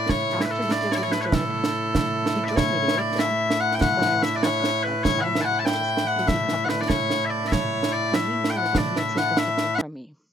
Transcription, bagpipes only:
0.00 9.81 A2 medium
0.00 9.81 A3 medium
0.00 9.81 E4 medium
0.09 0.41 C#5 loud
0.41 0.51 B4 medium
0.41 0.45 E5 medium
0.51 0.71 A4 medium
0.71 0.92 D5 loud
0.92 0.96 C#5 medium
0.92 1.03 D5 medium
1.03 1.12 C#5 medium
1.12 1.21 B4 medium
1.21 1.34 B4 medium
1.21 1.25 C#5 medium
1.34 2.44 A4 medium
2.44 2.48 E5 medium
2.48 2.56 D5 medium
2.56 2.98 C#5 medium
2.98 3.19 D5 loud
3.19 3.60 E5 loud
3.60 3.75 F#5 loud
3.75 3.81 G5 medium
3.81 4.23 F#5 loud
4.23 4.36 E5 medium
4.36 4.43 D5 medium
4.43 4.83 C#5 loud
4.83 5.04 B4 medium
5.04 5.20 C#5 loud
5.20 5.41 E5 medium
5.20 5.24 F#5 medium
5.41 5.59 F#5 loud
5.41 5.45 A5 loud
5.59 5.65 A5 medium
5.65 6.07 G5 loud
6.07 6.28 F#5 medium
6.28 6.65 E5 loud
6.65 6.69 F#5 medium
6.69 6.81 B4 medium
6.81 6.88 D5 medium
6.88 7.25 C#5 loud
7.25 7.30 E5 medium
7.30 7.47 D5 medium
7.47 7.52 E5 medium
7.52 7.92 C#5 medium
7.92 8.14 D5 loud
8.14 8.50 E5 loud
8.50 8.57 G5 medium
8.57 8.77 F#5 medium
8.77 8.98 D5 medium
8.98 9.18 E5 medium
9.18 9.38 F#5 loud
9.38 9.75 E5 loud
9.75 9.78 F#5 medium

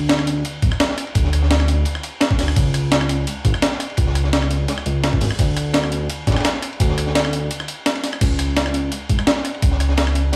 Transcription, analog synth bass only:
0.00 0.43 D2 loud
0.62 0.71 D1 medium
1.15 1.85 D2 loud
2.39 2.55 D1 medium
2.57 3.26 C#2 loud
3.45 3.53 G#1 medium
3.98 4.67 C#2 loud
4.86 5.20 C#2 loud
5.21 5.30 G#1 loud
5.39 6.08 D2 loud
6.27 6.36 D1 medium
6.80 7.49 D2 loud
8.21 8.91 C#2 loud
9.09 9.18 G#1 medium
9.62 10.32 C#2 loud

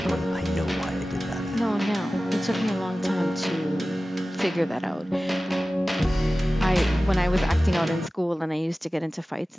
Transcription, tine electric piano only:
0.00 0.11 A#3 medium
0.00 0.12 G#4 medium
0.00 0.11 C#5 medium
0.05 2.09 F#3 medium
0.05 2.10 C#4 medium
0.11 2.12 A#4 loud
2.13 3.01 F#3 medium
2.13 3.02 C#4 medium
2.19 3.04 A#4 medium
3.03 5.06 F#3 medium
3.03 5.07 C#4 medium
3.09 5.09 A#4 loud
5.12 5.28 F#3 medium
5.12 5.29 C#4 medium
5.12 5.30 C#5 medium
5.48 5.98 F#3 medium
5.48 5.99 C#4 medium
5.48 5.99 C#5 loud
5.99 8.02 D#3 medium
5.99 8.03 A#3 medium
6.05 8.05 F#4 loud

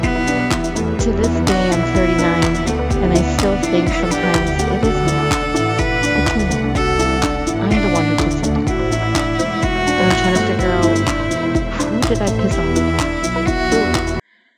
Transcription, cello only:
0.03 0.71 B3 loud
1.49 1.74 F#4 loud
1.72 2.68 E4 loud
2.67 2.92 A3 medium
2.91 3.64 B3 medium
3.63 3.88 D4 loud
3.86 4.04 E4 loud
4.04 4.12 A4 medium
4.11 4.59 G4 loud
4.83 5.80 A4 loud
5.79 6.51 B4 loud
6.76 7.43 A4 loud
7.71 8.39 D4 loud
8.68 9.65 E4 loud
9.63 10.60 F#4 loud
10.58 12.03 E4 loud
12.50 13.47 E4 loud
13.46 14.19 F#4 loud

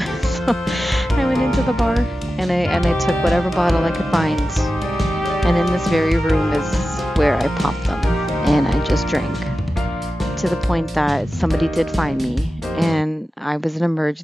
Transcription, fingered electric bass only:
0.00 0.17 D#2 medium
0.23 0.60 F2 loud
0.66 1.03 B1 medium
1.10 1.31 A#1 loud
1.35 1.56 D2 medium
1.54 1.75 C2 medium
1.79 1.94 A#1 loud
1.96 2.18 C2 medium
2.22 2.37 D2 medium
2.40 2.77 C#2 loud
2.83 3.04 C2 loud
3.08 3.23 D2 medium
3.27 3.64 C2 loud
3.70 3.91 D#2 loud
3.94 4.10 C#2 medium
4.13 4.50 A1 medium
4.56 4.78 G#1 loud
4.82 4.97 C2 medium
5.00 5.37 D#2 medium
5.42 5.64 A#1 medium
5.68 5.83 C2 medium
5.86 6.23 G#1 medium
6.30 6.51 G#1 loud
6.54 6.70 A#1 medium
6.74 7.10 C2 medium
7.16 7.37 G#1 loud
7.41 7.57 A#1 loud
7.60 7.97 B1 medium
8.03 8.24 A#1 loud
8.28 8.43 D2 medium
8.47 8.84 C2 medium
8.90 9.17 A#1 medium
9.15 9.31 G#1 medium
9.34 9.70 B1 loud
9.77 10.14 A#1 loud
10.21 10.42 D2 medium
10.46 10.61 C2 medium
10.63 11.00 A#1 medium
11.07 11.29 G#1 medium
11.33 11.48 E2 medium
11.50 11.96 D#2 medium
11.94 12.16 C2 medium
12.19 12.35 D2 medium
12.37 12.63 D#2 medium
12.63 12.81 F2 medium
12.81 13.01 G2 medium

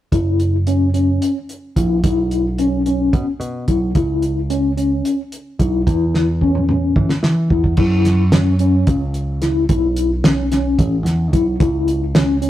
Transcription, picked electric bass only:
0.12 1.18 F#1 medium
1.76 2.01 A#1 medium
2.04 3.09 B1 medium
3.13 3.25 B2 medium
3.40 3.65 B2 medium
3.68 3.93 B1 medium
3.95 5.00 C#2 medium
5.59 5.84 B1 medium
5.87 6.92 E2 medium
6.96 7.08 E3 medium
7.23 7.48 E3 medium
7.50 7.75 E2 medium
7.78 8.83 F#2 medium
8.87 9.65 C#2 medium
9.70 10.74 B1 medium
10.79 11.03 A1 medium
11.04 11.33 E2 medium
11.33 11.58 B1 medium
11.60 12.49 C#2 medium

